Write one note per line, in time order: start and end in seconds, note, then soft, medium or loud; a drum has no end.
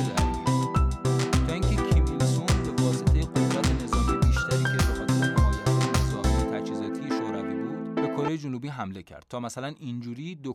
0.00 8.28 E3 medium
0.00 6.20 G3 medium
0.00 4.18 B3 medium
0.05 closed hi-hat soft
0.17 0.37 B1 loud
0.17 0.90 B3 medium
0.17 0.90 E4 medium
0.17 0.90 G4 medium
0.17 0.44 A5 medium
0.17 kick loud
0.17 clap loud
0.17 closed hi-hat medium
0.34 closed hi-hat soft
0.46 0.66 C3 loud
0.46 0.76 B5 medium
0.46 open hi-hat medium
0.63 closed hi-hat medium
0.75 0.95 C2 loud
0.75 1.58 E6 loud
0.75 kick loud
0.75 closed hi-hat medium
0.91 closed hi-hat medium
1.05 1.24 C3 medium
1.05 1.64 B3 medium
1.05 1.64 E4 medium
1.05 1.64 G4 medium
1.05 open hi-hat medium
1.20 clap medium
1.20 closed hi-hat soft
1.34 1.52 C3 loud
1.34 kick loud
1.34 clap loud
1.34 closed hi-hat medium
1.49 closed hi-hat medium
1.62 1.81 B1 medium
1.62 open hi-hat medium
1.78 2.37 B3 loud
1.78 2.37 E4 medium
1.78 2.37 G4 loud
1.78 closed hi-hat medium
1.91 2.10 C2 loud
1.91 kick loud
1.91 closed hi-hat medium
2.07 closed hi-hat medium
2.20 2.39 C3 loud
2.20 open hi-hat medium
2.36 closed hi-hat soft
2.49 2.68 B1 loud
2.49 3.21 B3 medium
2.49 3.21 E4 medium
2.49 3.21 G4 loud
2.49 kick loud
2.49 clap loud
2.49 closed hi-hat medium
2.65 closed hi-hat soft
2.78 2.97 C3 medium
2.78 open hi-hat medium
2.93 closed hi-hat medium
3.07 3.26 C2 loud
3.07 kick loud
3.07 closed hi-hat medium
3.22 closed hi-hat medium
3.35 3.55 C3 loud
3.35 3.95 B3 loud
3.35 3.95 E4 medium
3.35 3.95 A4 loud
3.35 open hi-hat medium
3.51 clap medium
3.51 closed hi-hat medium
3.65 3.83 C3 loud
3.65 kick loud
3.65 clap loud
3.65 closed hi-hat medium
3.80 closed hi-hat medium
3.93 4.12 B1 medium
3.93 4.09 D6 medium
3.93 open hi-hat medium
4.08 4.22 B3 medium
4.08 4.22 E4 medium
4.08 4.22 G4 medium
4.08 4.38 E6 medium
4.08 closed hi-hat medium
4.22 4.41 C2 loud
4.22 8.28 C4 medium
4.22 kick loud
4.22 closed hi-hat medium
4.22 tambourine medium
4.37 4.67 F6 medium
4.37 closed hi-hat soft
4.51 4.82 C3 medium
4.51 open hi-hat medium
4.51 tambourine medium
4.65 5.19 G6 loud
4.65 closed hi-hat soft
4.65 tambourine soft
4.80 4.99 G1 loud
4.80 5.51 C4 medium
4.80 5.52 E4 medium
4.80 5.52 G4 medium
4.80 kick loud
4.80 clap loud
4.80 closed hi-hat medium
4.80 tambourine medium
4.95 closed hi-hat soft
5.08 5.27 C3 loud
5.08 open hi-hat medium
5.08 tambourine soft
5.22 5.27 G6 loud
5.22 closed hi-hat medium
5.36 5.56 C2 loud
5.36 6.19 C6 medium
5.36 kick loud
5.36 closed hi-hat medium
5.36 tambourine medium
5.53 closed hi-hat medium
5.53 tambourine soft
5.66 5.85 C3 loud
5.66 6.23 C4 medium
5.66 6.23 E4 medium
5.66 6.24 G4 medium
5.66 open hi-hat medium
5.66 tambourine medium
5.82 clap medium
5.82 closed hi-hat soft
5.95 6.14 C3 loud
5.95 kick loud
5.95 clap loud
5.95 closed hi-hat medium
5.95 tambourine medium
6.10 closed hi-hat medium
6.24 6.43 C2 medium
6.24 8.28 A3 medium
6.24 6.96 C4 loud
6.24 6.96 E4 medium
6.24 6.96 A4 loud
6.24 open hi-hat medium
6.24 tambourine soft
6.39 closed hi-hat medium
7.10 7.82 C4 medium
7.10 7.82 E4 medium
7.10 7.82 A4 loud
7.97 8.28 C4 loud
7.97 8.28 E4 medium
7.97 8.28 A4 loud
7.97 8.24 E5 medium
8.25 8.28 A4 medium